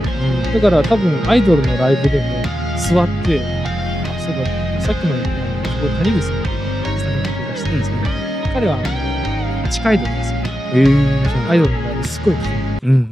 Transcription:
Already playing: ambient pad C#3 F3 G#3 A#3 F4, clean electric guitar G#3 C#4 F4
0.03 fingered electric bass A#1, clean electric guitar A#2 F3 G#3 C#4 G#4, kick, ride
0.08 electric slide guitar C5
0.43 fingered electric bass A#1, clean electric guitar C#4 G#4, ride
0.48 clean electric guitar G#3
0.83 clean electric guitar A#2 F3 G#3 C#4 G#4, snare, ride, tambourine
0.88 electric slide guitar A#4
1.23 fingered electric bass A#1, clean electric guitar C#4 G#4, ride
1.29 clean electric guitar G#3
1.63 clean electric guitar F3 G#3, kick, ride
1.67 clean electric guitar C#4 G#4, electric slide guitar C#5
2.04 fingered electric bass A#1, clean electric guitar C#4 G#4, electric slide guitar D#5, kick, ride
2.09 clean electric guitar G#3
2.44 fingered electric bass D#2, clean electric guitar A#2 F3 G#3 C#4 G#4, electric slide guitar F5, snare, ride, tambourine
2.83 fingered electric bass G1, clean electric guitar C#4 G#4, ride
2.89 clean electric guitar G#3
3.24 clean electric guitar F2 C3 D#3 G#3 C4 G#4, ambient pad D#3 F3 C4, electric slide guitar D#5, kick, ride
3.63 fingered electric bass F1, clean electric guitar G#3 C4 G#4, electric slide guitar F5, ride
3.68 clean electric guitar D#3
4.04 clean electric guitar F2 C3 D#3 G#3 C4 G#4, electric slide guitar D#5, snare, ride, tambourine
4.44 fingered electric bass F1, clean electric guitar G#3 C4 G#4, ride
4.49 clean electric guitar D#3
4.84 clean electric guitar D#3 G#3 C4, electric slide guitar C5, kick, ride
4.89 clean electric guitar G#4
5.25 fingered electric bass F1, clean electric guitar G#3 C4 G#4, kick, ride
5.30 clean electric guitar D#3
5.63 fingered electric bass A#1, clean electric guitar F2 C3 D#3 G#3 C4 G#4, electric slide guitar C5, snare, ride, tambourine
6.04 fingered electric bass F1, clean electric guitar G#3 C4 G#4, electric slide guitar A#4, ride
6.09 clean electric guitar D#3
6.44 fingered electric bass G1, clean electric guitar G3 C#4 D#4 A#4, ambient pad G3 A#3 C#4 G4, electric slide guitar C5, kick, ride
6.83 fingered electric bass G1, clean electric guitar D#4 A#4, electric slide guitar C#5, ride
6.88 clean electric guitar C#4
7.24 clean electric guitar G3 C#4 D#4 A#4, snare, ride, tambourine
7.63 fingered electric bass G1, clean electric guitar D#4 A#4, ride
7.69 clean electric guitar C#4
8.03 clean electric guitar G3 C#4 D#4, electric slide guitar D#5, kick, ride
8.08 clean electric guitar A#4
8.43 fingered electric bass G1, clean electric guitar D#4 A#4, kick, ride
8.48 clean electric guitar C#4
8.83 fingered electric bass C2, clean electric guitar G3 C#4 D#4 A#4, electric slide guitar G5, snare, ride, tambourine
9.24 fingered electric bass G#1, clean electric guitar D#4 A#4, ride
9.29 clean electric guitar C#4
9.46 electric slide guitar F5
9.64 fingered electric bass A#1, clean electric guitar A#2 F3 G#3 C#4 G#4, ambient pad C#3 F3 G#3 A#3 F4, electric slide guitar F5, kick, ride
10.03 fingered electric bass A#1, clean electric guitar C#4 G#4, ride
10.08 clean electric guitar G#3
10.44 clean electric guitar A#2 F3 G#3 C#4, electric slide guitar D#5, snare, ride, tambourine
10.48 clean electric guitar G#4
10.84 fingered electric bass A#1, clean electric guitar C#4 G#4, electric slide guitar C#5, ride
10.89 clean electric guitar G#3
11.23 clean electric guitar F3 G#3 C#4, electric slide guitar A#4, kick, ride
11.28 clean electric guitar G#4
11.63 fingered electric bass A#1, clean electric guitar C#4 G#4, kick, ride
11.69 clean electric guitar G#3
11.81 electric slide guitar G#4
12.03 fingered electric bass D#2, clean electric guitar A#2 F3 G#3 C#4 G#4, snare, ride, tambourine
12.42 fingered electric bass G#1, clean electric guitar C#4 G#4, ride
12.47 clean electric guitar G#3

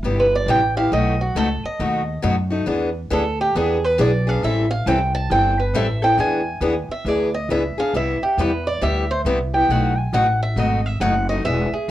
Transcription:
0.03 upright bass G1, steel-string acoustic guitar C3 G3 B3 E4 G4
0.20 steel-string acoustic guitar B4
0.35 steel-string acoustic guitar D5
0.46 upright bass A1, steel-string acoustic guitar C3 G3 B3 E4 G4 G5
0.77 steel-string acoustic guitar B3 E4 G4 F5
0.92 upright bass B1, steel-string acoustic guitar B2 F#3 A3 D#4 F#4 D#5
1.21 steel-string acoustic guitar F#4
1.35 upright bass C#2, steel-string acoustic guitar B2 F#3 A3 D#4 F#4 A4
1.64 steel-string acoustic guitar D#5, muted upright bass stroke
1.80 upright bass D#2, steel-string acoustic guitar B2 F#3 A3 D#4 F#4
2.22 upright bass F#2, steel-string acoustic guitar B2 F#3 A3 D#4 F#4
2.50 steel-string acoustic guitar A3 D#4 F#4
2.66 upright bass E2, steel-string acoustic guitar E3 B3 D4 G#4
3.10 upright bass D2, steel-string acoustic guitar E3 B3 D4 G#4 A4
3.41 steel-string acoustic guitar G4
3.55 upright bass E2, steel-string acoustic guitar E3 B3 D4 G#4
3.84 steel-string acoustic guitar B4
3.98 upright bass B1, steel-string acoustic guitar E3 B3 D4 G#4 D5
4.27 steel-string acoustic guitar B3 D4 G#4 F5
4.42 upright bass A1, steel-string acoustic guitar E3 G3 C4 E4 A4 E5
4.71 steel-string acoustic guitar F5
4.86 upright bass C2, steel-string acoustic guitar E3 G3 C4 E4 A4 G5
5.15 steel-string acoustic guitar A5
5.30 upright bass G1, steel-string acoustic guitar E3 G3 C4 E4 A4 G5
5.59 steel-string acoustic guitar B4
5.74 upright bass A1, steel-string acoustic guitar E3 G3 C4 E4 A4 E5
6.02 steel-string acoustic guitar C4 E4 A4 G5
6.18 upright bass E2, steel-string acoustic guitar E3 B3 D4 G#4 G#5
6.61 upright bass D#2, steel-string acoustic guitar E3 B3 D4 G#4
6.88 steel-string acoustic guitar E5, muted upright bass stroke
7.05 upright bass D2, steel-string acoustic guitar E3 B3 D4 G#4 D5
7.34 steel-string acoustic guitar D#5
7.49 upright bass C#2, steel-string acoustic guitar E3 B3 D4 G#4 E5
7.77 steel-string acoustic guitar B3 D4 G#4 F5, muted upright bass stroke
7.93 upright bass C2, steel-string acoustic guitar C3 G3 B3 E4 G4 E5
8.21 steel-string acoustic guitar G4, muted upright bass stroke
8.37 upright bass E2, steel-string acoustic guitar C3 G3 B3 E4 G4 B4
8.67 steel-string acoustic guitar D5
8.81 upright bass D2, steel-string acoustic guitar C3 G3 B3 E4 G4 E5
9.11 steel-string acoustic guitar C5
9.25 upright bass C2, steel-string acoustic guitar C3 G3 B3 E4 G4
9.53 steel-string acoustic guitar B3 E4 G4 G5
9.69 upright bass B1, steel-string acoustic guitar B2 F#3 A3 D#4 F#4 F#5
9.98 steel-string acoustic guitar G#5
10.13 upright bass A1, steel-string acoustic guitar B2 F#3 A3 D#4 F#4 F#5
10.43 steel-string acoustic guitar E5
10.56 upright bass G#1, steel-string acoustic guitar B2 F#3 A3 D#4 F#4 D#5
10.86 steel-string acoustic guitar E5
11.00 upright bass F#1, steel-string acoustic guitar B2 F#3 A3 D#4 F#4 F#5
11.29 steel-string acoustic guitar A3 D#4 F#4 D#5
11.45 upright bass E1, steel-string acoustic guitar E3 B3 D4 G#4 E5
11.72 steel-string acoustic guitar G#4, muted upright bass stroke

